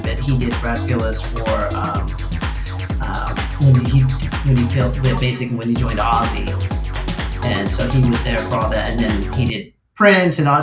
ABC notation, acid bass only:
X:1
M:4/4
L:1/16
Q:"Swing 16ths" 1/4=126
K:F#m
V:1 name="Acid bass" clef=bass
F,, F,, F,, E,, E,, F,, F,, F,, F,, F,, E, A,, F,, F,, F,,, F,, | F,, F,, F,, E,, E,, F,, F,, F,, F,, F,, E, A,, F,, F,, F,,, F,, | F,, F,, F,, E,, E,, F,, F,, F,, F,, F,, F, G,, z4 | F,, F,, F,, E,, E,, F,, F,, F,, F,, F,, E, A,, F,, F,, F,,, F,, |
F,, F,, F,, E,, E,, F,, F,, F,, F,, F,, E, A,, F,, F,, F,,, F,, |]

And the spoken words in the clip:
But he did Brad Gillis for. Um, um, when he when he felt basically when he joined Ozzy, and so he was there for all that, and then he did Prince and all.